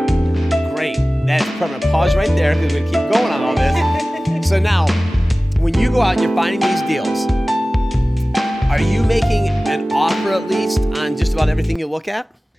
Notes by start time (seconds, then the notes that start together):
Already playing: C4 D4 E4 G4 A4 B4 D5 G5
0.08 E2, kick, closed hi-hat
0.35 snare
0.51 E5, closed hi-hat
0.77 closed hi-hat
0.94 C2, closed hi-hat
1.22 C3
1.39 snare, clap, closed hi-hat
1.64 snare
1.82 D2 D5, closed hi-hat
2.00 C#5
2.07 D5, kick
2.25 E2 B3 D4 E4 A4 B4, closed hi-hat
2.52 snare
2.70 closed hi-hat
2.94 B3 D4 E4 A4 E5, closed hi-hat
2.98 D5
3.13 snare, clap, closed hi-hat
3.37 B3 D4 E4 G#4 D5
3.47 A4
3.57 E2 G5, kick, open hi-hat
3.75 B5
3.81 A5, snare
4.00 closed hi-hat
4.25 E3, closed hi-hat
4.43 E2, closed hi-hat
4.70 F2
4.87 snare, clap, closed hi-hat
5.13 E2, kick, snare
5.30 G1, kick, closed hi-hat
5.56 kick
5.74 A1 A3 C4 E4 G4 B4, kick, closed hi-hat
6.01 snare
6.17 A3 C4 E4 G4 B4, closed hi-hat
6.42 closed hi-hat
6.61 G5, snare, clap, closed hi-hat
7.04 A3 C4 E4 G4 B4, closed hi-hat
7.29 kick, closed hi-hat
7.48 A5, closed hi-hat
7.74 kick
7.91 kick, closed hi-hat
7.95 B1
8.17 closed hi-hat
8.34 G5, snare, clap, closed hi-hat
8.61 C2, kick, snare
8.78 G1 A3 D4 F4 G4 B4, open hi-hat
9.04 kick
9.22 G1 F5, kick, closed hi-hat
9.48 snare
9.65 A3 D4 F4 G4 A4 G5, closed hi-hat
9.90 A5, closed hi-hat
10.09 snare, clap, closed hi-hat
10.51 A3 D4 F4 G4 A4, closed hi-hat
10.76 kick, closed hi-hat
10.95 closed hi-hat
11.22 kick
11.38 A1, kick, closed hi-hat
11.64 closed hi-hat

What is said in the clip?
Yep. Great. That is permanent. Pause right there because we're gonna keep going on all this. so now, when you go out and you're finding these deals, are you making an offer at least on just about everything you look at?